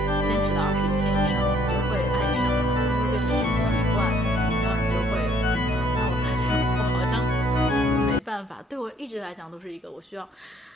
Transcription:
pipe organ
Already playing: G1 G2
0.07 D4 G5
0.21 D3 B5
0.34 D5
0.48 B4
0.61 A4
0.73 B4
0.88 C5
1.00 B4
1.15 D4 G5
1.27 B1 B2 B5
1.41 D5
1.55 B4
1.69 A4
1.82 B4
1.95 C5
2.08 B4
2.21 D4 G5
2.34 B1 B2 B5
2.49 D5
2.62 B4
2.76 A4
2.89 B4
3.04 C5
3.17 B4
3.30 D4 G5
3.43 A1 A2 C#6
3.56 E5
3.70 C#5
3.84 B4
3.97 C#5
4.10 D#5
4.23 C#5
4.36 F#5
4.50 A1 A2 C#6
4.63 E5
4.77 C#5
4.90 B4
5.02 C#5
5.15 D#5
5.28 C#5
5.42 F#5
5.55 B1 B2 B5
5.68 D#5
5.82 B4
5.96 A4
6.09 B4
6.23 C#5
6.36 B4
6.49 D#4 F#5
6.62 F#3 B5
6.75 D#5
6.88 B4
7.02 A4
7.16 B4
7.29 C#5
7.43 B4
7.56 D#4 F#5
7.70 C#2 C#3 G#5
7.83 C#5
7.97 G#4
8.11 F#4

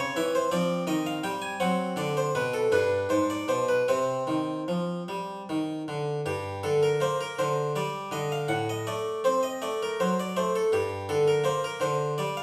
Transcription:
harpsichord
Already playing: C#3 C4
0.00 C#5
0.16 E3 E5
0.35 C5
0.51 F3 C4 D5
0.87 D#3 D#5
1.07 F5
1.24 G3 G5
1.42 G#5
1.60 F#3 C4 F#5
1.96 D3 D5
2.17 C5
2.35 B2 B4
2.53 A4
2.72 G2 D4 B4
3.09 G#2 C5
3.30 D5
3.48 B2 C5
3.69 B4
3.88 C3 C4 C5
4.27 D#3
4.68 F3
5.08 G3
5.49 D#3
5.88 D3
6.26 G2 G4
6.63 D3 A4
6.83 A#4
7.00 A#3 C5
7.21 A#4
7.39 D3 C5
7.76 G3 D5
8.11 D3 D#5
8.32 F5
8.48 A2 F#5
8.69 D#5
8.87 A3 D5
9.24 C4 C5
9.43 D#5
9.62 A3 D5
9.83 A#4
10.00 F#3 C5
10.20 D5
10.37 A3 C5
10.56 A4
10.72 G2 G4
11.09 D3 A4
11.28 A#4
11.44 A#3 C5
11.64 A#4
11.80 D3 C5
12.18 G3 D5
12.37 F5

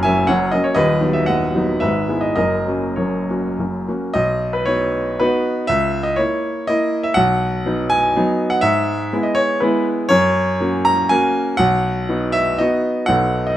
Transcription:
grand piano
Already playing: F#1 F#2 F#3 A#3 C#4 F#5 A#5
0.03 F#3 A#3 C#4 E5 G#5
0.27 F#1 F#2 C#5 F#5
0.51 F#3 A#3 C#4 D#5
0.64 C#5
0.75 D#1 D#2 B4 D#5
1.01 F#3 B3 D#4
1.13 E5
1.26 D#1 D#2 D#5 F#5
1.54 F#3 B3 D#4
1.80 G#1 G#2 B4 E5
2.09 G#3 B3 E4
2.21 D#5
2.36 F#1 F#2 A#4 D#5
2.67 A#3 C#4 F#4
2.96 F#1 F#2 A#4 C#5
3.29 A#3 C#4 F#4
3.59 F#1 F#2
3.88 A#3 C#4 F#4
4.14 B1 D#5
4.53 B4
4.66 B3 D#4 F#4 C#5
5.20 B3 D#4 F#4 B4
5.67 C#2 E5
6.03 D#5
6.16 A#3 E4 C#5
6.67 A#3 E4 D#5
7.03 E5
7.14 B1 F#5
7.66 F#3 B3 D#4
7.90 G#5
8.16 F#3 B3 D#4
8.50 F#5
8.61 G#2 E5
9.13 G#3 B3 E4
9.23 D#5
9.35 C#5
9.60 G#3 B3 E4 B4
10.09 F#2 C#5
10.60 A#3 C#4 F#4
10.85 A#5
11.09 A#3 C#4 F#4 G#5
11.57 B1 F#5
12.09 B3 D#4 F#4
12.32 E5
12.59 B3 D#4 F#4 D#5
13.06 B1 B3 D#4 A4 F#5
13.47 D#5

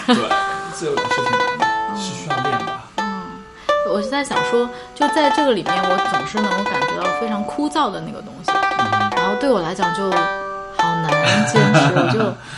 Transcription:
pipa
Already playing: A2
0.31 G4
0.97 B4
1.05 B4
1.11 B4
1.18 B4
1.26 B4
1.33 B4
1.40 B4
1.47 B4
1.60 A2 A4
2.30 G4
2.37 G4
2.45 G4
2.52 G4
2.60 G4
2.67 G4
2.98 A4
3.69 D5
4.11 B4
4.32 B2 B4
5.02 A4
5.08 A4
5.17 A4
5.24 A4
5.30 A4
5.38 A4
5.66 G3 G4
5.76 G4
5.83 G4
5.90 G4
5.98 G4
6.05 G4
6.14 G4
6.20 G4
6.37 B4
6.44 B4
6.51 B4
6.58 B4
6.66 B4
6.74 B4
6.82 B4
6.88 B4
7.01 D3 D5
8.48 G4
8.55 G4
8.63 G4
8.71 G4
8.79 G4
8.85 G4
8.93 G4
9.00 G4
9.12 B2
9.17 B4
9.82 A4
10.12 G3
10.16 G4
10.79 A4
11.09 D3 D5
11.56 B4

